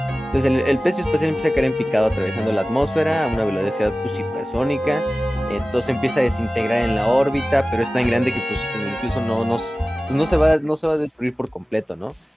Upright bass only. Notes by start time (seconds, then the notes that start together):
Already playing: C2
0.33 F2
1.04 G2
1.57 C#3
2.10 G2
2.81 G2
3.33 C#3
3.84 G2
4.54 F2
5.06 C2
5.58 F2
6.28 F2
6.81 C2
7.33 F2
8.04 G2
8.55 C#3
9.09 G2
9.80 F2
10.31 C2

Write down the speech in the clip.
Entonces el, el, pecio espacial empieza a caer en picado atravesando la atmósfera a una velocidad pues, hipersónica. Eh, todo se empieza a desintegrar en la órbita, pero es tan grande que pues incluso no, nos, pues, no, se va, no se va a destruir por completo, ¿no?